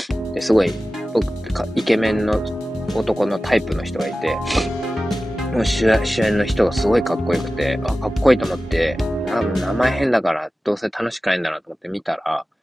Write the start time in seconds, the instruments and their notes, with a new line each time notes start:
0.09 fretless electric bass F1, string machine C3 F3 G#3 D#4, tine electric piano C4 F4 G#4 D#5, kick, closed hi-hat
0.25 closed hi-hat
0.39 closed hi-hat
0.52 fretless electric bass F1, closed hi-hat
0.66 fretless electric bass G#1, snare
0.80 closed hi-hat
0.94 analog polysynth D#4 F4 G#4, closed hi-hat
1.08 closed hi-hat
1.22 fretless electric bass F1, kick, closed hi-hat
1.36 closed hi-hat
1.50 fretless electric bass F2, kick, closed hi-hat
1.63 closed hi-hat
1.77 snare
1.91 closed hi-hat
2.05 fretless electric bass E1, analog polysynth D#4 F4 G#4, closed hi-hat
2.19 closed hi-hat
2.32 fretless electric bass F1, tine electric piano C4 F4 G#4 D#5, kick, closed hi-hat
2.47 closed hi-hat
2.61 closed hi-hat
2.74 fretless electric bass F1, closed hi-hat
2.88 fretless electric bass G#1, snare
3.02 closed hi-hat
3.16 closed hi-hat
3.30 closed hi-hat
3.44 fretless electric bass F1, closed hi-hat
3.58 closed hi-hat
3.72 fretless electric bass F2, kick, closed hi-hat
3.86 closed hi-hat
3.99 tine electric piano F5, snare
4.13 tine electric piano G#5, closed hi-hat
4.27 fretless electric bass E1, tine electric piano C6, closed hi-hat
4.41 closed hi-hat
4.54 fretless electric bass F1, string machine C3 F3 G#3 F4, tine electric piano C4 G4 G#4 F5, kick, crash
4.83 analog polysynth C4 F4 G#4, closed hi-hat
4.97 fretless electric bass F2, analog polysynth D#4 G4 A#4
5.10 fretless electric bass A#1, snare, closed hi-hat
5.38 fretless electric bass C2, analog polysynth C4 G#4 C5, closed hi-hat
5.66 fretless electric bass G#1, kick, closed hi-hat
5.94 fretless electric bass G1, analog polysynth C4 F4 G#4, kick, closed hi-hat
6.22 fretless electric bass F1, snare, closed hi-hat
6.50 fretless electric bass E1, kick, closed hi-hat
6.76 fretless electric bass F1, tine electric piano C4 G4 G#4 F5, kick, closed hi-hat
7.05 closed hi-hat
7.19 fretless electric bass F2
7.33 fretless electric bass A#1, snare, closed hi-hat
7.60 fretless electric bass C2, closed hi-hat
7.88 fretless electric bass G#1, kick, closed hi-hat
8.16 fretless electric bass G1, kick, closed hi-hat
8.44 fretless electric bass F1, snare, closed hi-hat
8.72 fretless electric bass E1, kick, closed hi-hat
8.98 fretless electric bass F1, string machine C#3 F3 G#3 D#4, tine electric piano C#4 F4 G#4 D#5, kick, closed hi-hat
9.27 analog polysynth D#4 F4 G#4, closed hi-hat
9.41 fretless electric bass F2, analog polysynth D#4 G4 A#4
9.55 fretless electric bass C2, snare, closed hi-hat
9.83 fretless electric bass C#2, analog polysynth F4 G#4 C5, closed hi-hat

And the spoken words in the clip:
で、すごい、僕、イケメンの男のタイプの人がいて、もう主演の人がすごいかっこよくて、あ、かっこいいと思って、な名前変だからどうせ楽しくないんだなと思って見たら、